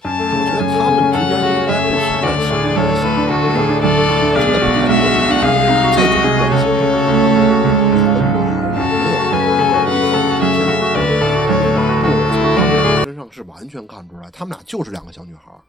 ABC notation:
X:1
M:4/4
L:1/16
Q:1/4=110
K:F#m
V:1 name="Violin"
a4 g4 f4 e4 | d4 c2 B2 A4 d4 | d4 e3 f ^e4 ^d4 | c12 z4 |
a4 g4 f4 e4 | d4 c2 B2 A4 d4 |]
V:2 name="Violin"
z8 A2 F2 G2 A2 | F2 G2 A4 F2 G2 A4 | G2 F6 G2 ^D2 F2 G2 | A12- A2 z2 |
F4 B2 A2 B2 A2 G2 F2 | B2 A6 F2 E2 F2 G2 |]
V:3 name="Cello" clef=bass
z4 F,4 z4 F,4 | z4 F,4 z4 F,4 | z4 G,4 z4 F,4 | z4 A,4 G,4 F,4 |
z4 F,4 z4 F,4 | z4 F,4 z4 F,4 |]
V:4 name="Grand piano" clef=bass
F,, A, C, C F,, A, C, C F,, A, C, C F,, A, C, C | D,, A, A,, D D,, A, A,, D D,, A, A,, D D,, A, A,, D | B,,, G, B,, D B,,, G, B,, D ^B,,, G, ^B,, F B,,, G, B,, F | C,, A, C, F C,, A, C, F C,, G, G,, ^E C,, G, G,, E |
F,, A, C, F F,, A, C, F F,, A, C, F F,, A, C, F | D,, A, A,, F D,, A, A,, F D,, A, A,, F D,, A, A,, F |]